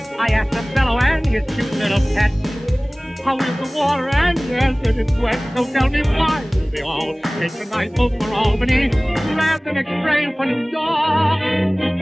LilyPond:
\new DrumStaff \with { instrumentName = "Drums" } \drummode { \time 4/4 \tempo 4 = 125 hh8 <hh bd>8 <hh sn>8 <hh bd>8 <hh bd>8 <hh bd>8 <hh sn>16 sn16 <hho sn>16 sn16 | <cymc bd>8 <hh bd>8 <hh sn>8 <hh bd>8 hh8 hh8 <hc hh sn>8 hho8 | hh8 <hh bd>8 <hh sn>8 <hh bd>8 <hh bd>8 <hh bd>8 <hc hh sn>8 hho8 | <hh bd>8 <hh bd>8 <hh sn>8 <hh bd>8 hh8 hh8 <hc hh sn>8 hho8 |
hh8 <hh bd>8 <hh sn>8 <hh bd>8 <hh bd>8 <hh bd>8 <hc hh sn>8 hho8 | }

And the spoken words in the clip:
I asked a fellow and his cute little pet how is the water? And he answered, it's wet. So tell me why do they all take the night boat for Albany rather than next train for New York?